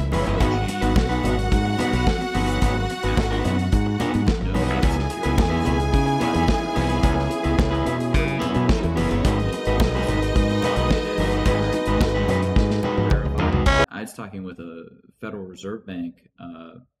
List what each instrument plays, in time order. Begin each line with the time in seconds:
0.00 fingered electric bass C#2, closed hi-hat
0.12 fingered electric bass F#1, clean electric guitar G#3 C#4 E4 B4, string section B3 B4, open hi-hat, high conga
0.20 string section C#4 C#5
0.26 fingered electric bass G1, clean electric guitar G#3 C#4 E4 B4, string section D#4 D#5, closed hi-hat
0.34 string section E4 E5
0.40 fingered electric bass G#1, clean electric guitar B3 D#4 F#4 B4, string section F#4 F#5, kick, closed hi-hat, muted conga
0.55 muted clean electric guitar stroke
0.68 muted clean electric guitar stroke, closed hi-hat, muted conga
0.81 fingered electric bass G#1, clean electric guitar B3 D#4 F#4 B4, closed hi-hat
0.95 fingered electric bass B1, muted clean electric guitar stroke, kick, snare, high conga
1.09 clean electric guitar B3 D#4 F#4 B4, closed hi-hat
1.23 fingered electric bass G#1, clean electric guitar B3 D#4 F#4 B4, closed hi-hat, low conga
1.39 closed hi-hat
1.52 fingered electric bass G#2, muted clean electric guitar stroke, kick, closed hi-hat
1.65 muted clean electric guitar stroke
1.78 clean electric guitar B3 D#4 F#4 B4, closed hi-hat, muted conga, low conga
1.93 fingered electric bass B1, clean electric guitar B3 D#4 F#4 B4, closed hi-hat
2.07 muted clean electric guitar stroke, kick, snare, high conga
2.21 muted clean electric guitar stroke, closed hi-hat
2.34 fingered electric bass G1, clean electric guitar B3 D#4 F#4 B4, open hi-hat, high conga
2.47 clean electric guitar B3 D#4 F#4 B4, closed hi-hat
2.61 fingered electric bass G#1, clean electric guitar B3 D#4 F#4 B4, kick, closed hi-hat, muted conga
2.76 muted clean electric guitar stroke
2.90 muted clean electric guitar stroke, closed hi-hat, muted conga
3.03 fingered electric bass G#1, clean electric guitar B3 D#4 F#4 B4, closed hi-hat
3.17 fingered electric bass G#1, muted clean electric guitar stroke, kick, snare, high conga
3.31 clean electric guitar B3 D#4 F#4 B4, closed hi-hat
3.44 fingered electric bass F#2, clean electric guitar B3 D#4 F#4 B4, closed hi-hat, low conga
3.58 muted clean electric guitar stroke, closed hi-hat
3.72 fingered electric bass G#2, muted clean electric guitar stroke, kick, closed hi-hat
3.86 muted clean electric guitar stroke
3.99 clean electric guitar B3 D#4 F#4 B4, closed hi-hat, muted conga, low conga
4.13 fingered electric bass G#2, muted clean electric guitar stroke, closed hi-hat
4.27 muted clean electric guitar stroke, kick, snare, high conga
4.41 fingered electric bass G#1, string section A#3 A#4, muted clean electric guitar stroke
4.49 string section B3 B4
4.54 fingered electric bass B1, clean electric guitar B3 D#4 F#4 B4, string section C#4 C#5, open hi-hat, high conga
4.63 string section D#4 D#5
4.68 fingered electric bass C2, clean electric guitar B3 D#4 F#4 B4, string section E4 E5, closed hi-hat
4.76 string section F#4 F#5
4.82 fingered electric bass C#2, french horn section C#3 G#3 B3 D#4 E4, clean electric guitar B3 E4 G#4 B4, string section G#4 G#5, kick, closed hi-hat, muted conga
4.96 muted clean electric guitar stroke, snare
5.10 muted clean electric guitar stroke, closed hi-hat, muted conga
5.23 fingered electric bass C#2, clean electric guitar B3 E4 G#4 B4, closed hi-hat
5.37 fingered electric bass E2, muted clean electric guitar stroke, kick, snare, high conga
5.50 clean electric guitar B3 E4 G#4 B4
5.64 fingered electric bass C#2, clean electric guitar B3 E4 G#4 B4, closed hi-hat, low conga
5.80 closed hi-hat
5.92 fingered electric bass C#3, muted clean electric guitar stroke, kick, closed hi-hat
6.06 muted clean electric guitar stroke, closed hi-hat
6.20 clean electric guitar B3 E4 G#4 B4, closed hi-hat, muted conga, low conga
6.34 fingered electric bass E2, clean electric guitar B3 E4 G#4 B4, closed hi-hat
6.48 muted clean electric guitar stroke, kick, snare, high conga
6.61 muted clean electric guitar stroke
6.75 fingered electric bass C2, clean electric guitar B3 E4 G#4 B4, open hi-hat, high conga
6.89 clean electric guitar B3 E4 G#4 B4, closed hi-hat
7.02 fingered electric bass C#2, clean electric guitar B3 E4 G#4 B4, french horn section C#4, kick, closed hi-hat, muted conga
7.16 muted clean electric guitar stroke, snare
7.30 muted clean electric guitar stroke, closed hi-hat, muted conga
7.43 fingered electric bass C#2, clean electric guitar B3 E4 G#4 B4, closed hi-hat
7.58 fingered electric bass C#2, muted clean electric guitar stroke, kick, snare, high conga
7.71 clean electric guitar B3 E4 G#4 B4, closed hi-hat
7.85 fingered electric bass B2, clean electric guitar B3 E4 G#4 B4, closed hi-hat, low conga
7.98 muted clean electric guitar stroke, closed hi-hat
8.12 fingered electric bass C#3, muted clean electric guitar stroke, kick, closed hi-hat
8.26 muted clean electric guitar stroke, closed hi-hat
8.39 clean electric guitar B3 E4 G#4 B4, closed hi-hat, muted conga, low conga
8.54 fingered electric bass B2, clean electric guitar B3 E4 G#4 B4, closed hi-hat
8.68 muted clean electric guitar stroke, kick, snare, high conga
8.77 string section D#3 D#4
8.82 fingered electric bass E2, string section E3 E4, muted clean electric guitar stroke, closed hi-hat
8.90 string section F#3 F#4
8.96 fingered electric bass F#1, string section G#3 G#4, clean electric guitar B3 E4 G#4 B4, open hi-hat, high conga
9.02 string section A#3 A#4
9.09 fingered electric bass G1, string section B3 B4, clean electric guitar B3 E4 G#4 B4, closed hi-hat
9.16 string section C#4 C#5
9.24 fingered electric bass G#1, clean electric guitar G#3 D#4 F#4 B4, string section D#4 D#5, french horn section D#4 F#4 A#4 B4, kick, closed hi-hat, muted conga
9.39 muted clean electric guitar stroke, closed hi-hat
9.53 muted clean electric guitar stroke, closed hi-hat, muted conga
9.65 fingered electric bass G#1, clean electric guitar G#3 D#4 F#4 B4, closed hi-hat
9.80 fingered electric bass B1, muted clean electric guitar stroke, kick, snare, high conga
9.95 clean electric guitar G#3 D#4 F#4 B4, closed hi-hat
10.07 fingered electric bass G#1, clean electric guitar G#3 D#4 F#4 B4, closed hi-hat, low conga
10.22 muted clean electric guitar stroke, closed hi-hat
10.36 fingered electric bass G#2, muted clean electric guitar stroke, kick, closed hi-hat
10.49 muted clean electric guitar stroke, closed hi-hat
10.62 clean electric guitar G#3 D#4 F#4 B4, closed hi-hat, muted conga, low conga
10.76 fingered electric bass B1, clean electric guitar G#3 D#4 F#4 B4, closed hi-hat
10.90 kick, snare, high conga
11.04 muted clean electric guitar stroke, closed hi-hat
11.18 fingered electric bass G1, clean electric guitar G#3 D#4 F#4 B4, open hi-hat, high conga
11.32 clean electric guitar G#3 D#4 F#4 B4, closed hi-hat
11.46 fingered electric bass G#1, clean electric guitar G#3 D#4 F#4 B4, french horn section G#4, kick, closed hi-hat, muted conga
11.60 muted clean electric guitar stroke, snare
11.73 muted clean electric guitar stroke, closed hi-hat, muted conga
11.86 fingered electric bass G#1, clean electric guitar G#3 D#4 F#4 B4, closed hi-hat
12.01 fingered electric bass G#1, kick, snare, high conga
12.14 clean electric guitar G#3 D#4 F#4 B4
12.28 fingered electric bass F#2, clean electric guitar G#3 D#4 F#4 B4, closed hi-hat, low conga
12.42 muted clean electric guitar stroke, closed hi-hat
12.56 fingered electric bass G#2, muted clean electric guitar stroke, kick, snare
12.70 muted clean electric guitar stroke, snare
12.83 clean electric guitar G#3 D#4 F#4 B4, muted conga, low conga
12.97 fingered electric bass G#2, clean electric guitar G#3 D#4 F#4 B4, high tom
13.10 muted clean electric guitar stroke, kick, mid tom, high conga
13.25 fingered electric bass C#2, muted clean electric guitar stroke
13.38 fingered electric bass D#2, clean electric guitar G#3 D#4 F#4 B4, floor tom, high conga
13.52 fingered electric bass C2, clean electric guitar G#3 D#4 F#4 B4, floor tom
13.65 fingered electric bass C#2, french horn section C#3 E3 G#3 B3, tenor saxophone C#4, string section E4 E5, kick, crash, muted conga
13.79 clean electric guitar G#3 C#4 E4 B4, horn section E4 G#4 B4, closed hi-hat